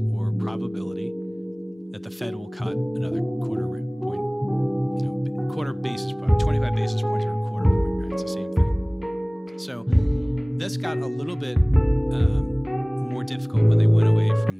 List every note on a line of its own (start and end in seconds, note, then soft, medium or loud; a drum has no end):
0.00 0.36 A2 medium
0.00 0.37 A3 medium
0.00 0.34 C#4 medium
0.00 0.84 F#4 medium
0.00 0.38 G#4 medium
0.00 0.39 B4 medium
0.32 2.58 F#3 medium
0.32 2.60 C#4 medium
0.38 2.61 E4 medium
0.38 2.63 G#4 medium
0.44 2.64 A#4 medium
0.84 2.20 A#4 medium
2.21 2.66 F#4 medium
2.59 4.40 B2 medium
2.59 4.42 A3 soft
2.65 4.43 C#4 soft
2.65 4.45 D4 medium
2.65 3.11 A4 medium
2.71 4.46 B4 medium
3.11 3.53 F#4 medium
3.57 4.02 F#4 medium
4.02 4.48 G#4 medium
4.41 6.22 C3 medium
4.41 6.24 G3 medium
4.47 6.25 D4 medium
4.47 6.26 E4 medium
4.47 5.38 G4 medium
4.53 4.58 A4 medium
4.59 6.30 B4 medium
5.38 5.84 F#4 medium
5.84 6.26 G4 medium
6.26 7.64 A2 medium
6.26 7.64 A3 soft
6.26 7.61 C#4 medium
6.26 6.75 G#4 medium
6.26 kick loud
6.26 closed hi-hat medium
6.30 7.66 G#4 soft
6.30 7.66 B4 medium
6.73 7.03 F#4 medium
6.73 closed hi-hat soft
7.03 7.60 G#4 medium
7.20 closed hi-hat medium
7.59 9.85 F#3 medium
7.59 9.87 C#4 medium
7.59 7.65 A4 medium
7.65 9.88 E4 medium
7.65 9.90 G#4 medium
7.65 8.08 A#4 medium
7.65 kick medium
7.65 closed hi-hat medium
7.71 9.91 A#4 medium
8.10 8.53 C#5 loud
8.10 closed hi-hat medium
8.56 8.70 A#4 medium
8.56 kick medium
8.56 closed hi-hat medium
9.02 9.71 A#4 medium
9.02 closed hi-hat medium
9.47 closed hi-hat medium
9.87 11.67 B2 medium
9.87 11.69 B3 medium
9.92 11.71 C#4 medium
9.92 11.72 D4 medium
9.92 kick loud
9.92 closed hi-hat medium
9.98 11.74 A4 medium
10.37 closed hi-hat medium
10.83 11.76 F#4 medium
10.83 closed hi-hat medium
11.29 closed hi-hat medium
11.56 kick medium
11.69 13.49 C3 medium
11.69 13.51 C4 medium
11.74 13.52 D4 medium
11.74 12.67 A4 loud
11.74 kick medium
11.74 closed hi-hat medium
11.78 13.54 E4 soft
11.78 13.55 B4 medium
12.20 kick medium
12.20 closed hi-hat medium
12.65 13.35 G4 medium
12.65 closed hi-hat medium
13.11 closed hi-hat medium
13.53 14.25 A1 loud
13.53 14.50 A2 medium
13.53 14.50 A3 medium
13.53 14.50 C#4 medium
13.53 closed hi-hat medium
13.57 14.50 G#4 medium
13.57 14.50 B4 medium
14.01 14.30 A4 loud
14.01 closed hi-hat medium
14.30 14.50 C#5 loud
14.47 closed hi-hat medium